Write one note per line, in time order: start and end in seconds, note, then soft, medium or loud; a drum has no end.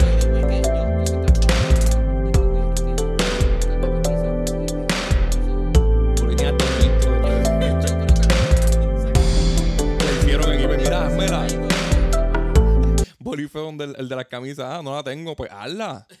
0.00 0.87 A1 loud
0.00 2.30 E3 medium
0.00 2.31 A3 medium
0.00 2.31 C4 medium
0.00 5.71 G4 medium
0.00 0.39 C5 medium
0.00 kick medium
0.00 closed hi-hat medium
0.21 closed hi-hat medium
0.43 0.63 D5 medium
0.64 1.04 E5 medium
0.64 closed hi-hat medium
0.85 1.26 E2 loud
1.06 closed hi-hat medium
1.28 1.61 A1 loud
1.28 kick loud
1.28 closed hi-hat soft
1.35 closed hi-hat medium
1.42 closed hi-hat medium
1.49 2.30 C5 medium
1.49 snare loud
1.49 closed hi-hat medium
1.60 1.70 E3 loud
1.70 2.04 A1 loud
1.70 kick medium
1.70 closed hi-hat soft
1.76 closed hi-hat medium
1.81 closed hi-hat medium
1.86 closed hi-hat medium
1.91 closed hi-hat medium
2.02 2.33 G1 loud
2.34 3.37 E1 loud
2.34 5.71 E3 medium
2.34 5.71 B3 medium
2.34 5.71 D4 medium
2.34 2.94 G4 loud
2.34 kick loud
2.34 closed hi-hat medium
2.77 closed hi-hat medium
2.98 3.18 A4 medium
2.98 closed hi-hat medium
3.19 3.79 B4 medium
3.19 snare loud
3.19 closed hi-hat medium
3.40 5.07 E1 loud
3.40 kick medium
3.40 closed hi-hat medium
3.62 closed hi-hat medium
3.83 4.03 C5 medium
4.04 4.45 D5 loud
4.04 closed hi-hat medium
4.47 closed hi-hat medium
4.68 closed hi-hat medium
4.89 snare loud
4.89 closed hi-hat medium
5.11 5.72 E1 loud
5.11 kick medium
5.11 closed hi-hat medium
5.32 closed hi-hat medium
5.75 6.29 A1 loud
5.75 9.12 E3 medium
5.75 9.12 A3 medium
5.75 9.12 C4 medium
5.75 9.12 G4 medium
5.75 6.35 A4 loud
5.75 kick loud
5.75 closed hi-hat medium
6.17 closed hi-hat medium
6.28 6.78 C2 medium
6.38 6.59 B4 medium
6.38 closed hi-hat medium
6.60 7.20 C5 medium
6.60 snare loud
6.60 closed hi-hat medium
6.81 7.68 A1 loud
6.81 kick medium
6.81 closed hi-hat medium
7.02 closed hi-hat medium
7.24 7.44 D5 medium
7.45 7.85 E5 medium
7.45 closed hi-hat medium
7.66 8.07 E2 loud
7.87 closed hi-hat medium
8.09 8.42 A1 loud
8.09 kick loud
8.09 closed hi-hat soft
8.16 closed hi-hat medium
8.23 closed hi-hat medium
8.30 9.11 C5 medium
8.30 snare loud
8.30 closed hi-hat medium
8.41 8.51 E3 loud
8.51 8.85 A1 loud
8.51 kick medium
8.51 closed hi-hat soft
8.57 closed hi-hat medium
8.62 closed hi-hat medium
8.67 closed hi-hat medium
8.72 closed hi-hat medium
8.83 9.14 G1 loud
9.15 10.18 E1 loud
9.15 13.04 E3 medium
9.15 9.99 E3 loud
9.15 12.52 B3 medium
9.15 12.52 D4 medium
9.15 13.04 G4 medium
9.15 9.75 G4 loud
9.15 kick loud
9.15 closed hi-hat medium
9.15 crash loud
9.15 impact medium
9.37 9.78 D4 medium
9.57 10.63 E4 medium
9.57 closed hi-hat medium
9.79 10.20 D4 medium
9.79 9.99 A4 medium
9.79 closed hi-hat medium
10.00 10.84 E3 medium
10.00 10.60 B4 medium
10.00 snare loud
10.00 closed hi-hat medium
10.21 11.88 E1 loud
10.21 11.06 D4 medium
10.21 kick medium
10.21 closed hi-hat medium
10.43 11.70 E5 loud
10.43 closed hi-hat medium
10.64 11.27 E4 medium
10.64 10.84 C5 medium
10.85 11.70 E3 loud
10.85 11.26 D5 loud
10.85 closed hi-hat medium
11.07 11.48 D4 medium
11.28 12.33 E4 medium
11.28 closed hi-hat medium
11.49 11.90 D4 medium
11.49 closed hi-hat medium
11.70 12.56 E3 medium
11.70 snare loud
11.70 closed hi-hat medium
11.91 12.53 E1 loud
11.91 12.55 D4 medium
11.91 kick medium
11.91 closed hi-hat medium
12.13 12.56 E5 loud
12.13 closed hi-hat medium
12.34 12.56 E4 medium
12.34 cross-stick medium
12.55 13.04 A1 loud
12.55 13.04 A3 loud
12.55 13.04 A3 medium
12.55 13.04 C4 medium
12.55 13.04 A4 loud
12.55 kick loud
12.55 closed hi-hat medium
12.77 13.04 C4 medium
12.98 13.04 G4 medium
12.98 closed hi-hat medium